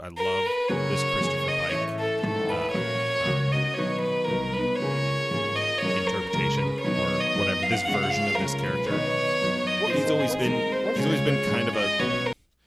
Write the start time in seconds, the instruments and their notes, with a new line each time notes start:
0.18 violin A#4
0.46 violin B4
0.69 upright bass F#1, nylon-string guitar F#3 A#3 C#4 F#4 G#4, violin C#5
1.20 upright bass F#1, nylon-string guitar A#3 C#4 F#4 G#4
1.48 violin D#5
1.70 upright bass A1, nylon-string guitar A2 E3 A3 C#4 E4 A4, violin C#5
1.99 violin A4
2.21 upright bass G#1, nylon-string guitar A3 C#4 E4 A4, violin A4
2.49 violin B4
2.72 upright bass A#1, nylon-string guitar A#3 C#4 F#4 A#4, violin C#5
3.25 upright bass C#2, nylon-string guitar A#3 C#4 F#4 A#4
3.52 nylon-string guitar F#4 A#4, violin D#5
3.56 nylon-string guitar C#4
3.74 upright bass B1, nylon-string guitar B2 D#3 F#3 B3, violin C#5
3.78 nylon-string guitar D#4 B4
4.01 violin B4
4.25 upright bass C2, nylon-string guitar F#3, violin A#4
4.29 nylon-string guitar B3 D#4 B4
4.53 violin B4
4.58 nylon-string guitar F#3 B3 D#4 B4
4.75 violin C#5
4.80 upright bass C#2, nylon-string guitar C#3 A#3 C#4 F4 G#4
5.31 upright bass G#1, nylon-string guitar A#3 C#4 F4 G#4
5.56 violin D#5
5.78 violin C#5
5.82 upright bass F#2, nylon-string guitar F#3 C#4 G#4 A#4
6.07 violin A#4
6.29 upright bass C#2, violin A#4
6.35 nylon-string guitar F#3 C#4 G#4 A#4
6.57 violin B4
6.62 nylon-string guitar C#4 G#4 A#4
6.81 upright bass B1, violin C#5
6.85 nylon-string guitar B2 D#3 F#3 B3 D#4 B4
7.20 violin D#5
7.36 upright bass F#2, nylon-string guitar F#3 B3 D#4 B4
7.63 violin F5
7.72 violin F#5
7.78 violin F5
7.85 upright bass C#2, nylon-string guitar C#3 G#3 C#4 F4 C#5, violin F#5
7.94 violin F5
8.03 violin F#5
8.10 violin F5
8.15 upright bass D#2
8.35 upright bass C#2, nylon-string guitar G#3, violin A#4
8.39 nylon-string guitar C#4 F4 C#5
8.63 upright bass B1, violin B4
8.87 upright bass B1, nylon-string guitar B2 D#3 F#3, violin C#5
8.91 nylon-string guitar B3 D#4 B4
9.42 upright bass F#2, nylon-string guitar F#3 B3 D#4 B4
9.67 violin D#5
9.90 upright bass G#1, violin C5
9.94 nylon-string guitar G#2 D#3 G#3 C4 D#4 G#4
10.20 violin G#4
10.43 upright bass D#2, nylon-string guitar G#3 C4 D#4 G#4, violin A#4
10.72 violin C5
10.96 upright bass C#2, nylon-string guitar C#3 G#3 C#4 F4 G#4, violin C#5
11.47 upright bass G#1, nylon-string guitar G#3 C#4 F4 G#4
11.76 violin D#5
11.99 upright bass B1, nylon-string guitar B3 C#4 F#4 B4, violin C#5
12.26 violin A#4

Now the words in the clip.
I love this Christopher Pike uh um interpretation or whatever this version of this character. What- he's so always what's- been what's he's always been kind of a